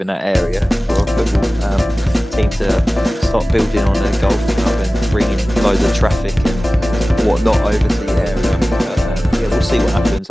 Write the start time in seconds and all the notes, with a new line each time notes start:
0.35 D1 F3 C4 D4 E4 F4 D5, kick, closed hi-hat
0.53 closed hi-hat
0.62 kick
0.71 snare, closed hi-hat
0.81 snare
0.89 A1 C4 E4 F4 D5, closed hi-hat
0.99 kick
1.07 C4 E4 F4 D5, closed hi-hat
1.17 snare
1.25 snare, closed hi-hat
1.35 C4 E4 F4 D5, kick
1.43 snare, closed hi-hat
1.53 snare
1.61 closed hi-hat
1.70 snare
1.78 C4 E4 F4 D5, kick, closed hi-hat
1.89 snare
1.97 snare, closed hi-hat
2.07 kick
2.15 snare, closed hi-hat
2.33 A1 C4 E4 F4 D5, closed hi-hat
2.43 kick
2.51 D1, closed hi-hat
2.61 snare
2.69 A1 C4 E4 F4 D5, snare, closed hi-hat
2.79 kick
2.87 snare, closed hi-hat
2.96 C4 E4 F4 D5, snare
3.05 snare, closed hi-hat
3.14 snare
3.23 D1 C4 E4 F4 D5, kick, closed hi-hat
3.40 closed hi-hat
3.50 kick
3.58 snare, closed hi-hat
3.68 snare
3.76 A1 C4 E4 F4 D5, closed hi-hat
3.87 kick
3.94 C4 E4 F4 D5, closed hi-hat
4.04 snare
4.12 snare, closed hi-hat
4.22 C4 E4 F4 D5, kick
4.30 snare, closed hi-hat
4.40 snare
4.48 snare, closed hi-hat
4.58 snare, closed hi-hat
4.66 C4 E4 F4 D5, snare, closed hi-hat
4.76 snare
4.84 closed hi-hat
4.94 snare
5.02 snare, closed hi-hat
5.12 kick
5.20 A1 C4 E4 F4 D5, snare, closed hi-hat
5.30 snare
5.38 closed hi-hat
5.48 snare
5.56 F1 C4 E4 F4 D5, snare, closed hi-hat
5.61 snare, closed hi-hat
5.65 snare, closed hi-hat
5.74 A1, snare, closed hi-hat
5.79 snare, closed hi-hat
5.84 C4 E4 F4 D5, snare, closed hi-hat
5.87 snare, closed hi-hat
5.92 closed hi-hat
6.01 kick
6.10 D1 C4 E4 F4 A4 D5, kick, closed hi-hat
6.28 closed hi-hat
6.37 kick
6.45 snare, closed hi-hat
6.56 snare
6.64 A1 C4 E4 F4 D5, closed hi-hat
6.74 kick
6.82 C4 E4 F4 D5, closed hi-hat
6.93 snare
7.00 snare, closed hi-hat
7.10 C4 E4 F4 D5, kick
7.18 snare, closed hi-hat
7.28 snare
7.36 closed hi-hat
7.45 snare
7.53 C4 E4 F4 D5, kick, closed hi-hat
7.64 snare
7.72 snare, closed hi-hat
7.81 kick
7.90 snare, closed hi-hat
8.08 A1 C4 E4 F4 D5, closed hi-hat
8.17 kick
8.26 D1, closed hi-hat
8.36 snare
8.43 A1 C4 E4 F4 D5, snare, closed hi-hat
8.53 kick
8.62 snare, closed hi-hat
8.72 C4 E4 F4 D5, snare
8.80 snare, closed hi-hat
8.89 snare
8.97 D1 C4 E4 F4 D5, kick, closed hi-hat
9.16 closed hi-hat
9.25 kick
9.33 snare, closed hi-hat
9.43 snare
9.51 A1 C4 E4 F4 D5, closed hi-hat
9.61 kick
9.69 C4 E4 F4 D5, closed hi-hat
9.78 snare
9.87 snare, closed hi-hat
9.97 C4 E4 F4 D5, kick
10.05 snare, closed hi-hat
10.15 snare